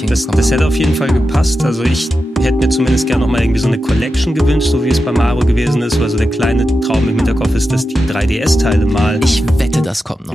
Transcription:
Already playing: C4 D#4 G4
0.07 C2, closed hi-hat
0.33 D#2 A#3 D#4 G4, kick, closed hi-hat
0.58 D#2, kick, closed hi-hat
0.83 D#2, snare, closed hi-hat
1.09 D#2, kick, closed hi-hat, mid tom
1.34 D#2, kick, closed hi-hat
1.60 D#3, closed hi-hat
1.85 D#2, snare, closed hi-hat
2.11 D#2, closed hi-hat
2.36 C2 C4 D#4 G4, kick, closed hi-hat
2.61 C2, closed hi-hat
2.87 C2, snare, closed hi-hat
3.12 C2, kick, closed hi-hat, mid tom
3.38 C2, kick, closed hi-hat
3.63 C3, closed hi-hat
3.89 C2, snare, closed hi-hat
4.14 C2, closed hi-hat
4.39 D2 D4 F4 G#4, kick, closed hi-hat
4.65 D2, closed hi-hat
4.90 D2, snare, closed hi-hat
5.16 D2, kick, closed hi-hat, mid tom
5.41 D2, kick, closed hi-hat
5.67 D3, closed hi-hat
5.92 D2 D4 F4 G#4, snare, closed hi-hat
6.17 D2, closed hi-hat
6.43 C2 C4 D#4 G4, kick, closed hi-hat
6.68 C2, closed hi-hat
6.94 C2, snare, closed hi-hat
7.19 C2, kick, closed hi-hat, mid tom
7.45 C2, kick, closed hi-hat
7.70 C3, closed hi-hat
7.95 C2, snare, closed hi-hat
8.21 C2, closed hi-hat
8.46 D#2 A#3 D#4 G4, kick, closed hi-hat
8.72 D#2, kick, closed hi-hat
8.97 D#2, snare, closed hi-hat
9.22 D#2, kick, closed hi-hat, mid tom
9.48 D#2, kick, closed hi-hat
9.73 D#3, closed hi-hat

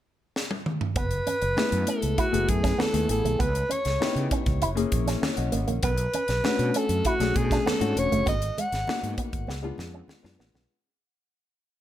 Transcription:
0.36 snare
0.51 high tom
0.66 mid tom
0.81 floor tom
0.96 F#1 B3 B4, kick, closed hi-hat, muted conga
1.11 closed hi-hat
1.27 C#4, closed hi-hat, muted conga
1.42 F#1, muted clean electric guitar stroke, closed hi-hat
1.56 A3 B3 E4 G#4, snare, high conga
1.72 F#2, closed hi-hat
1.87 C#4 A4, closed hi-hat
2.02 C#2, closed hi-hat
2.18 E4 F#4, kick, closed hi-hat, muted conga
2.32 F#1 A3 B3 E4 G#4, muted clean electric guitar stroke, closed hi-hat
2.48 F#2 G#4, kick, closed hi-hat, muted conga, low conga
2.63 C#4, kick, snare, closed hi-hat
2.78 B3 A4, snare, high conga
2.92 D#2 A3 B3 E4 G#4, muted clean electric guitar stroke, closed hi-hat
3.08 A1 A3 B3 E4 A4 G#5, closed hi-hat
3.24 B1 A3, closed hi-hat, high conga
3.39 C#2 B3 B4, kick, closed hi-hat, muted conga
3.55 closed hi-hat
3.69 C#4 C#5, closed hi-hat, muted conga
3.85 C#2, muted clean electric guitar stroke, snare, closed hi-hat
4.00 B3 D#4 E4 G4, muted fretless electric bass stroke, snare, high conga
4.16 C#3, closed hi-hat
4.31 C#4, kick, closed hi-hat
4.46 C#2, kick, closed hi-hat, low conga
4.62 F#1 E4, closed hi-hat, muted conga
4.75 A#3 C#4 E4 G#4, muted clean electric guitar stroke, closed hi-hat
4.92 A#1, kick, closed hi-hat, muted conga, low conga
5.07 C#4, snare, closed hi-hat
5.22 muted clean electric guitar stroke, snare, high conga
5.37 B1 D#5 F#5, closed hi-hat
5.52 G#1 A#3 D#5, closed hi-hat
5.67 A#1 A#3 A#4 C#5, closed hi-hat, high conga
5.83 B1 B3 B4, kick, closed hi-hat, muted conga
5.98 closed hi-hat
6.14 C#4, closed hi-hat, muted conga
6.28 B1, muted clean electric guitar stroke, snare, closed hi-hat
6.43 A3 C#4 D4 F#4, snare, high conga
6.59 B2, closed hi-hat
6.74 C#4 A4, closed hi-hat
6.89 F#2, closed hi-hat
7.05 E4 F#4, kick, closed hi-hat, muted conga
7.20 B1 A3 C#4 D4 G#4, muted clean electric guitar stroke, snare, closed hi-hat
7.34 B2 G#4, kick, closed hi-hat, muted conga, low conga
7.51 D4, kick, snare, closed hi-hat
7.66 B3 A4, snare, high conga
7.80 G#2 A3 C#4 D4 F#4, muted clean electric guitar stroke, closed hi-hat
7.96 E1 A3 C#4 D4 F#4 C#5, closed hi-hat
8.12 F#1 A3, closed hi-hat, high conga
8.26 G#1 B3 D#5, kick, closed hi-hat, muted conga
8.42 closed hi-hat
8.58 G#3 F#5, closed hi-hat, muted conga
8.72 G#1, muted clean electric guitar stroke, snare, closed hi-hat
8.86 A#3 B3 D#4 F#4, muted fretless electric bass stroke, snare, high conga
9.03 G#2, closed hi-hat
9.18 B3, kick, closed hi-hat
9.32 G#1, kick, closed hi-hat, low conga
9.47 C#2 B3, snare, muted conga
9.62 G#3 B3 D4 F4, muted clean electric guitar stroke
9.78 F2, snare, muted conga, low conga
9.94 C#4
10.08 muted clean electric guitar stroke, snare, high conga
10.23 F#2 G#3 B3 D4 F4, snare
10.39 A1 G#3 B3 D4 F4, snare
10.54 B1 B3, snare, high conga

